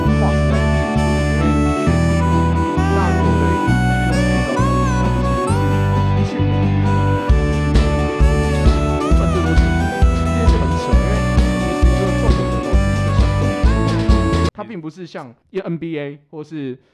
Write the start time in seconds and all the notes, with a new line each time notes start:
0.05 D2 D3 A3 D4 F#4 D5
0.28 D3 A3 D4 F#4
0.50 D3 A3 D4 F#4 A4 D5
0.73 D3 A3 D4 F#4
0.84 A3 D4 F#4
0.96 D2 A4 D5
1.07 A3 D4 F#4
1.17 D3 A3 D4 F#4
1.42 D3 A3 D4 F#4 E5
1.53 A3 D4 F#4
1.66 F#4
1.76 A3 D4 F#4
1.86 E2 B2 E3 G3 D4 G4 D5
2.09 E3 G3 D4 G4
2.21 B4
2.31 E2 B2 E3 G3 D4 G4 B4
2.54 E3 G3 B3 D4 B4
2.58 G4
2.68 E3 G3 D4 G4
2.75 E2 G4 B4
2.90 E3 G3 D4 G4
3.00 E3 G3 D4 G4
3.09 F#4
3.21 E2 B2 D3 E3 G3 D4 B4
3.26 G4
3.35 E3 G3 D4 G4
3.44 B3
3.58 E3 G3 D4 G4
3.67 B1 B2 F#3 B3 D4 F#4 C#5 F#5
3.91 B3 D4 F#4 C#5
4.12 B2 F#3 B3 D4 F#4 C#5 D5
4.36 B3 D4 F#4 C#5
4.48 B3 D4 F#4 C#5
4.56 B1 C#5
4.70 B3 D4 F#4 C#5
4.82 B3 D4 F#4 C#5
4.92 B4
5.02 B2 F#3 B3 D4 B4
5.06 F#4 C#5
5.16 B3 D4 F#4 C#5
5.23 F#4 C#5
5.36 B3 D4 F#4 C#5
5.47 G1 G3 B3 D4 B4
5.51 B4
5.71 G3 B3 D4 B4
5.95 G3 B3 D4 B4
6.17 G3 B3 D4 B4
6.29 B3 D4 B4
6.39 G1 B4
6.52 B3 D4 B4
6.63 G3 B3 D4 B4
6.85 G3 B3 D4 B4
6.96 B3 D4 B4
7.07 B3
7.18 B3 D4 B4
7.29 D2 D3 D4 F#4 A4 D5, kick, closed hi-hat
7.52 D3 D4 F#4 A4, closed hi-hat
7.74 D3 D4 F#4 A4 D5, kick, snare, closed hi-hat
7.96 D3 D4 F#4 A4, closed hi-hat
8.08 D4 F#4 A4
8.20 D2 A4 D5, kick, closed hi-hat
8.31 D4 F#4 A4
8.41 D3 D4 F#4 A4, closed hi-hat
8.54 C#5, closed hi-hat
8.64 D3 D4 F#4 A4 E5, kick, snare, closed hi-hat
8.75 D4 F#4 A4
8.89 F#4, closed hi-hat
9.00 D4 F#4 A4 E5, closed hi-hat
9.11 E2 D3 E3 G3 B3 B4, kick, closed hi-hat
9.34 D3 G3 B3 B4 D5, closed hi-hat
9.46 F#5, closed hi-hat
9.56 D3 E3 G3 B3 B4, kick, snare, closed hi-hat
9.78 D3 G3 B3 B4 G5, closed hi-hat
9.92 G3 B3 B4
10.02 E2 B4 E5, kick, closed hi-hat
10.13 G3 B3 B4, snare
10.25 D3 G3 B3 B4 E5, closed hi-hat
10.47 D3 E3 G3 B3 B4, kick, snare, closed hi-hat
10.59 G3 B3 B4
10.71 B3, closed hi-hat
10.79 G3 B3 B4, closed hi-hat
10.91 B1 B2 F#3 B3 D4 F#4 C#5 D5, kick, closed hi-hat
11.13 B3 D4 F#4 C#5, closed hi-hat
11.37 B2 F#3 B3 D4 F#4 C#5 D5, kick, snare, closed hi-hat
11.58 B3 D4 F#4 C#5, closed hi-hat
11.70 B3 D4 F#4 C#5
11.82 B1 C#5 D5, kick, closed hi-hat
11.92 B3 D4 F#4 C#5, snare
12.04 B3 D4 F#4 C#5 D5, closed hi-hat
12.18 closed hi-hat
12.27 B2 F#3 B3 D4 F#4 C#5, kick, snare, closed hi-hat
12.38 B3 D4 F#4 C#5
12.50 F#4, closed hi-hat
12.61 B3 D4 F#4 C#5 D5, closed hi-hat
12.73 G1 G3 B3 D4 B4 D5, kick, closed hi-hat
12.95 G3 B3 D4 B4, closed hi-hat
13.07 C#5, closed hi-hat
13.17 G3 B3 D4 B4 D5, kick, snare, closed hi-hat
13.41 G3 B3 D4 B4 D5, closed hi-hat
13.50 B3 D4 B4
13.63 A1 A2 A3 C#4 E4 A4 C#5, kick, snare
13.76 C#4 E4 A4
13.87 A3 C#4 E4 A4, snare
13.99 snare
14.09 F#2 A2 A3 C#4 E4 A4 C#5, kick, snare
14.21 C#4 E4 A4
14.30 E2 E4, snare
14.44 A4, snare